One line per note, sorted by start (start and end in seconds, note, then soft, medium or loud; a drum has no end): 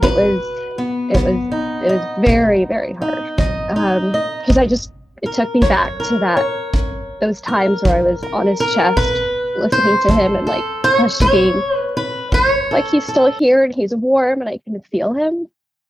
0.00 0.70 B2 medium
0.00 0.78 F#4 soft
0.00 1.51 B4 medium
0.00 kick medium
0.78 1.14 B3 soft
1.14 1.82 F#3 medium
1.14 4.50 B3 soft
1.14 kick medium
1.52 3.00 D#4 soft
1.89 3.38 D#5 soft
2.26 2.94 B2 medium
2.26 kick medium
3.02 3.75 D#4 soft
3.38 4.05 F#3 medium
3.38 4.13 D#5 soft
3.38 kick medium
3.76 4.50 D#4 soft
4.14 4.46 D#5 soft
4.49 5.17 F#2 medium
4.49 kick medium
5.26 5.99 A#4 soft
5.62 6.29 F#3 medium
5.62 6.35 C#5 soft
5.62 kick medium
6.00 7.47 A#4 soft
6.37 8.93 C#5 soft
6.73 7.41 F#2 medium
6.73 kick medium
7.48 8.21 A#4 soft
7.85 8.53 F#3 medium
7.85 kick medium
8.23 8.59 A#4 soft
8.60 8.97 A#4 medium
8.97 9.64 B2 medium
8.97 9.72 B4 medium
8.97 kick medium
9.72 10.84 C5 loud
10.09 10.76 F#3 medium
10.09 10.46 A4 soft
10.09 kick medium
10.47 12.71 A4 soft
10.84 11.00 C#5 loud
11.20 11.88 B2 medium
11.20 11.76 C#5 medium
11.20 kick medium
11.76 11.96 B4 medium
11.97 12.33 B4 medium
12.32 13.00 F#3 medium
12.32 13.39 C#5 medium
12.32 kick medium
12.71 13.08 A4 soft
13.08 13.39 A4 soft